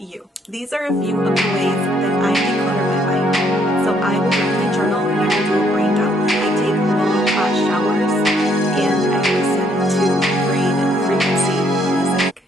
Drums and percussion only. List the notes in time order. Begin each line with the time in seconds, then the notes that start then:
1.37 clap
2.36 clap
3.34 clap
4.33 clap
5.31 clap
6.29 clap
7.28 clap
8.26 clap
8.39 clap
9.24 clap
10.23 clap
11.21 clap
12.19 clap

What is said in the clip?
you. These are a few of the ways that I declutter my mind. So I will grab my journal and I will do a brain dump. I take long hot showers and I listen to brain frequency music.